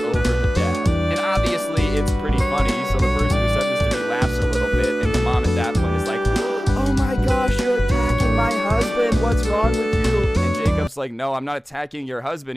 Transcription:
Already playing: A3 B3 D4 F#4 A4 B4
0.14 A1 B4, kick, closed hi-hat
0.25 B1, snare, clap, closed hi-hat, tambourine
0.44 kick
0.55 F2 A3 D4 F#4 B4 C#5, open hi-hat
0.75 closed hi-hat
0.86 E2 E3 G3 D4 E4 G4 A#4 D5, kick, closed hi-hat, tambourine
0.94 B4
1.16 closed hi-hat, tambourine
1.35 A1, closed hi-hat
1.46 snare, clap, closed hi-hat, tambourine
1.77 G1 G3 D4 F#4 B4, kick, open hi-hat, tambourine
1.97 closed hi-hat
2.08 kick, closed hi-hat, tambourine
2.28 A1 G3 D4 F#4 A#4
2.36 B4, kick, closed hi-hat, tambourine
2.40 C#5
2.58 G1, closed hi-hat
2.68 snare, clap, closed hi-hat, tambourine
2.89 F#1
2.99 B1 G3 D4 F#4 A4 C#5, kick, open hi-hat
3.19 A#1, closed hi-hat
3.30 A1 G3 A3 D4 E4 G4 A4 D5, kick, closed hi-hat, tambourine
3.61 closed hi-hat, tambourine
3.80 A1, kick, closed hi-hat
3.91 B4, snare, clap, closed hi-hat, tambourine
4.22 B1 A3 B3 D4 F#4 B4, kick, snare, open hi-hat, tambourine
4.42 kick, closed hi-hat
4.53 B4, closed hi-hat, tambourine
4.72 B1 A3 D4 F#4 B4
4.84 closed hi-hat, tambourine
5.03 A1 A4, kick, closed hi-hat
5.14 B1, snare, clap, closed hi-hat, tambourine
5.33 kick
5.44 F2 A3 D4 F#4 A4 B4, open hi-hat
5.64 closed hi-hat
5.75 E2 E3 G3 D4 E4 G4 B4, kick, closed hi-hat, tambourine
6.06 closed hi-hat, tambourine
6.25 A1, closed hi-hat
6.36 snare, clap, closed hi-hat, tambourine
6.66 G1 G3 D4 B4 F#5, kick, open hi-hat, tambourine
6.86 closed hi-hat
6.97 kick, closed hi-hat, tambourine
7.17 A1 G3 D4 F#4 B4
7.28 B4, kick, closed hi-hat, tambourine
7.48 G1, closed hi-hat
7.59 snare, clap, closed hi-hat, tambourine
7.79 F#1
7.89 B1 G3 D4 F#4 B4 C#5, kick, open hi-hat
8.09 A#1, closed hi-hat
8.20 A1 G3 A3 D4 E4 G4 A4, kick, closed hi-hat, tambourine
8.51 closed hi-hat, tambourine
8.70 A1, kick, closed hi-hat
8.81 D5, snare, clap, closed hi-hat, tambourine
9.09 B1 A3 B3 C#5, kick, snare, open hi-hat, tambourine
9.13 D4 F#4 B4
9.32 kick, closed hi-hat
9.43 A4, closed hi-hat, tambourine
9.62 B1 A3 D4 F#4 B4
9.74 closed hi-hat, tambourine
9.93 A1, kick, closed hi-hat
10.04 B1, snare, clap, closed hi-hat, tambourine
10.24 kick
10.35 F2 A3 D4 F#4 B4 C#5, open hi-hat
10.55 closed hi-hat
10.66 E2 E3 G3 D4 E4 G4 B4 D5, kick, closed hi-hat, tambourine

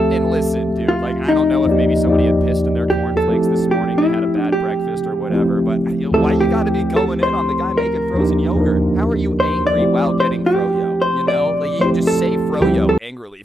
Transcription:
Already playing: D2 F3 A3 C4 G4 A4 E5
0.89 F4
1.29 D#4
1.66 D#2 F3 A#3 D5
1.70 D#4 G4
2.06 D#2 F3 A#3
2.10 D#4 G4 D5
2.90 G4
3.17 A4
3.28 F3 A3 C4
3.32 E4 G4
3.71 G4
3.98 E4
4.41 D4
4.52 G4
5.30 F3 A3 C4
5.34 E4 G4
6.11 D2 E3 A3 C4 A4
6.16 F3 E4 G4
6.40 G4
6.96 A4
7.23 C5
7.78 A#4
8.14 D#2 F3 A#3 D4
8.19 D#4 G4
8.55 D#2 F3 A#3 D4
8.60 D#4 A#4
9.40 C5
9.67 D5
9.76 F3 A3 C4
9.81 E4 G4
10.20 C5
10.46 G4
11.02 C5
11.28 D5
11.79 F3 A3 C4 C5
11.84 E4 G4
12.07 A4
12.60 D2 F3 G3 C4 G4
12.65 E4 G4
12.89 A4

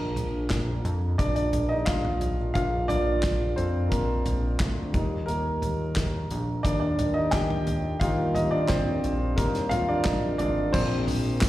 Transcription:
Already playing: A#1 F3 A#3 D4 A#4
0.16 closed hi-hat, floor tom
0.50 kick, snare, clap, closed hi-hat
0.85 F2, closed hi-hat
1.18 A#1 D4 D5, kick, closed hi-hat
1.35 D4 D5, closed hi-hat
1.53 closed hi-hat, floor tom
1.69 D#4 D#5
1.86 F4 F5, kick, snare, clap, closed hi-hat
2.05 floor tom
2.21 closed hi-hat, floor tom
2.54 A#1 F4 F5, kick, closed hi-hat
2.88 F3 A#3 D4 D5, closed hi-hat, floor tom
3.23 kick, snare, clap, closed hi-hat
3.56 F2 C4 C5, closed hi-hat
3.89 A#1 A#3 A#4, kick, closed hi-hat
4.26 closed hi-hat, floor tom
4.59 D2, kick, snare, clap, closed hi-hat
4.93 D#2 G3 A#3 D#4, kick, closed hi-hat, floor tom
5.26 A#3 A#4, closed hi-hat
5.62 closed hi-hat, floor tom
5.96 kick, snare, clap, closed hi-hat
6.31 A#1, closed hi-hat
6.63 D#2 D4 D5, kick, closed hi-hat
6.80 D4 D5
6.99 closed hi-hat, floor tom
7.14 D#4 D#5
7.31 G4 G5, kick, snare, clap, closed hi-hat
7.50 floor tom
7.67 closed hi-hat, floor tom
8.00 D#2 G3 A#3 D#4 F4 F5, kick, closed hi-hat
8.35 D#4 D#5, closed hi-hat, floor tom
8.51 D4 D5
8.68 C4 C5, kick, snare, clap, closed hi-hat
9.04 A#1, closed hi-hat
9.36 D#2 G3 A#3 D#4 A#4, kick, closed hi-hat
9.55 snare, closed hi-hat
9.69 A#3 F4 A#4 F5, closed hi-hat, floor tom
9.89 D4 D5
10.05 A#1 D#4 D#5, kick, snare, clap, closed hi-hat
10.38 G#1 D4 D5, closed hi-hat, floor tom
10.73 A#1 F3 A#3 C4 D4 C5, kick, crash, tambourine
11.08 floor tom, hi-hat pedal, open hi-hat, tambourine
11.41 kick, snare, clap, hi-hat pedal, open hi-hat, tambourine

